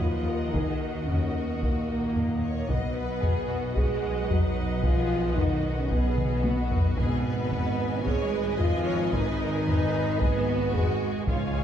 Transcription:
Already playing: D#2 A#4 D#5 F#5
0.00 F3 F4 B4, taiko low
0.26 A#4
0.52 D#3 D#4 G#4, taiko
0.80 F#4
1.06 C#3 C#4, taiko low
1.47 B2 B3
1.59 A#2 A#3, taiko
2.15 A#4, taiko low
2.42 C#5
2.68 B1 B2 B3 B4 D#5 F#5, taiko
2.94 B4
3.21 G#4, taiko low
3.48 F#4
3.76 G#3 G#4, taiko
4.28 F#3 D#4 F#4, taiko low
4.83 F3 F4 G#4, taiko
5.35 D#3 D#4 F#4, taiko low
5.76 C#3 C#4
5.90 B2 B3 G#4, taiko
6.18 taiko mid
6.44 F#4, taiko high
6.71 taiko low
6.98 G#1 B2 B3 G#4 B4 D#5 G#5, taiko
7.23 B4
7.52 taiko low
8.04 G#3 G#4 C#5, taiko
8.31 B4
8.57 F3 F4 D#5, taiko low
8.85 C#5
9.12 D#3 D#4 B4, taiko
9.41 A#4
9.67 B4, taiko low
10.20 B3 G#4 B4, taiko
10.47 F#4
10.74 G#3 G#4, taiko low
11.27 C#2 G#2 G#3 F4 C#5 F5 G#5, taiko
11.55 G#4

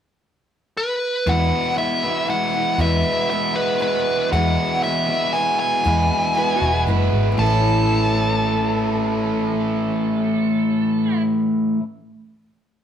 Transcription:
0.77 B4
1.26 E2 B2 E3 G#3 B3 E4 F#4 F#5
1.75 E3 G#3 B3 F#4 E5
2.03 E2 B2 E3 G#3 B3 E4 F#4
2.27 E3 G#3 B3 F#4 F#5
2.53 E3 G#3 B3 F#4
2.78 E2 B2 E3 G#3 B3 E4 F#4 E5
3.30 E3 G#3 B3 F#4 E5
3.54 E2 B2 E3 G#3 B3 E4 B4
3.80 E3 G#3 B3 F#4 B4
4.30 E2 B2 E3 G#3 B3 E4 F#5
4.35 F#4
4.83 E3 G#3 B3 F#4 E5
5.09 E2 B2 E3 G#3 B3 E4
5.33 E3 G#3 B3 F#4 G#5
5.59 G#5
5.84 E2 B2 E3 G#3 B3 E4 F#4
6.34 E3 G#3 B3 F#4
6.38 B4
6.56 F#4
6.61 E1 E2 B2 E3 G#3 B3 E4
6.72 B4
6.87 F#1 E3 G#3 B3 F#4
6.91 B4
7.12 G#1
7.32 A2
7.38 A1 A2 E3 A3 A5
7.42 C#4 E4 A4
7.46 C#4 E4

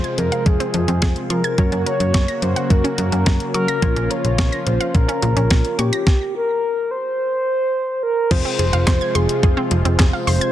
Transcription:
Already playing: C3 F3 G#3 C4 F4 G#4 C5
0.04 G#6, closed hi-hat
0.18 F2 A#4, closed hi-hat
0.32 F5, closed hi-hat
0.46 F2 G#4, kick, closed hi-hat
0.60 C4, closed hi-hat
0.74 F2 F3, closed hi-hat
0.88 F2 C4, closed hi-hat
1.02 F2 G#4, kick, snare, closed hi-hat
1.16 closed hi-hat
1.30 F3 A#4 C6, closed hi-hat
1.44 G#6, closed hi-hat
1.58 F#2 F#3 A#3 C#4 F#4 A#4 C#5, kick, closed hi-hat
1.72 F#2 C#4, closed hi-hat
1.86 A#4 C#5, closed hi-hat
2.00 F#2, closed hi-hat
2.14 F#2 C#6, kick, snare, closed hi-hat
2.28 A#6, closed hi-hat
2.42 F#2 C5, closed hi-hat
2.56 F#5, closed hi-hat
2.70 F#2 A#4, kick, closed hi-hat
2.84 C#4, closed hi-hat
2.98 F#2 F#3, closed hi-hat
3.12 F#2 C#4, closed hi-hat
3.26 F#2 A#4, kick, snare, closed hi-hat
3.40 closed hi-hat
3.54 F#3 A#4 C#6, closed hi-hat
3.68 A#6, closed hi-hat
3.82 A#1 F3 C#4 F4 A#4 C#5, kick, closed hi-hat
3.96 A#1 C#4, closed hi-hat
4.10 A#4 C#5, closed hi-hat
4.24 A#1, closed hi-hat
4.38 A#1 C#6, kick, snare, closed hi-hat
4.52 A#6, closed hi-hat
4.66 A#1 C5, closed hi-hat
4.80 F5, closed hi-hat
4.95 A#1 A#4, kick, closed hi-hat
5.08 C#4, closed hi-hat
5.22 A#1 F3, closed hi-hat
5.36 A#1 C#4, closed hi-hat
5.50 A#1 A#4, kick, snare, closed hi-hat
5.65 closed hi-hat
5.79 A#2 G4 C#6, closed hi-hat
5.93 A#6, closed hi-hat
6.07 kick, snare
6.35 A#4
6.91 C5
8.03 A#4
8.31 F1 F3 C4 F4 G#4 C5, kick, closed hi-hat, crash
8.45 C4
8.59 F1 G#4 C5, closed hi-hat
8.73 F1 F5, closed hi-hat
8.87 F1 C5 C6, kick, snare, clap, closed hi-hat
9.01 G#6
9.15 F1 G#4 C6, closed hi-hat
9.29 closed hi-hat
9.43 F1 G#4, kick, closed hi-hat
9.57 C4
9.71 F1 F3, closed hi-hat
9.85 F1 C4, closed hi-hat
9.99 F1 G#4, kick, snare, clap, closed hi-hat
10.13 F5
10.27 F1 C5 C6, open hi-hat
10.41 G#6, closed hi-hat

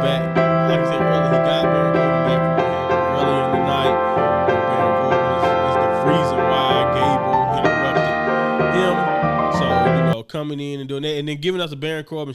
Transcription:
Already playing: E2 E3 G3 C4 E4 G4 C5 E5
0.35 E2 E4 G4 C5 E5
0.68 E4 G4 C5 E5
0.99 E2 E4 G4 C5 D5
1.31 E4 G4 C5 E5
1.62 E2 E4 G4 C5 D5
1.94 E2 E4 G4 C5 E5
2.26 E2 E4 G4 C5 E5
2.57 F1 F3 A3 F4 G4 A4 C5
2.89 F1 F4 G4 A4 C5
3.21 F4 G4 A4 C5
3.52 F1 F4 G4 A4 C5
3.84 F4 G4 A4 C5
4.16 F1 F4 G4 A4 D5
4.47 G1 F4 G4 A4 C5
4.79 G1 F4 G4 A4 C5
5.10 F1 D4 F4 G4 A4 C5
5.42 F1 F4 G4 A4 C5
5.74 F4 G4 A4 C5
6.06 F1 F4 G4 A4 C5
6.37 F4 G4 A4 C5
6.69 F1 F4 G4 A4 D5
7.01 G1 C5 G5 A5
7.17 G5
7.32 C2 A5
7.49 A4 F5
7.63 D#2 D#3 A#3 D#4 F4 G4 A#4 D#5
7.95 D#2 F4 G4 A#4 D#5
8.26 F4 G4 A#4 C5
8.59 D#2 F4 G4 A#4 D#5
8.91 A#4 G5
9.07 D5 A#5
9.22 D#2 F5 D6
9.38 D#5 C6
9.54 F2 D5 A#5
9.69 A#4 G5
9.85 E2 E3 G3 C4 E4 G4 C5 E5

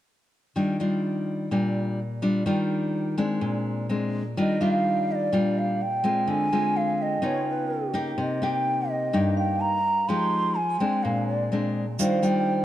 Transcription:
0.56 D#3 G3 D4 F4
0.80 G3 D4 F4
1.51 A#2 G3 D4 F4
2.22 G3 D4 F4
2.46 D#3 G3 D4 F4
3.18 G#3 C4 D4
3.41 A#2
3.89 G#3 C4 D4
4.37 D#3 G3 D4 F4 D#5
4.61 G3 D4 F4 F5
5.12 D5 D#5
5.32 A#2 G3 D4 F4
5.58 F5
5.82 G5
6.04 G#3 C4 F4
6.27 D3 G#5
6.52 G#3 C4 F4
6.77 F5
6.98 G5
7.02 D#5
7.22 C#3 B3 D#4 F4
7.26 C#5
7.50 B4
7.94 A#3 D#4 G4
8.18 C3 D#5
8.42 A#3 D#4 G4 G5
8.90 D#5
9.13 G2 A#3 D#4 G4
9.37 F5 G5
9.60 A#5
10.08 F3 G#3 D#4 G4 C6
10.55 G#5
10.80 G#3 C4 D4 G5
11.03 A#2 F5
11.28 D5
11.52 G#3 C4 D4
11.99 D#3 G3 D4 F4 C5 F5, shaker
12.22 G3 D4 F4 G5, shaker

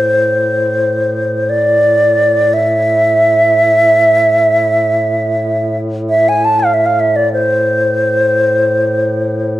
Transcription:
Already playing: A2 C5
1.49 D5
2.53 E5
6.09 E5
6.29 G#5
6.45 A5
6.59 F5
6.74 E5
6.86 F5
7.00 E5
7.16 D5
7.33 C5

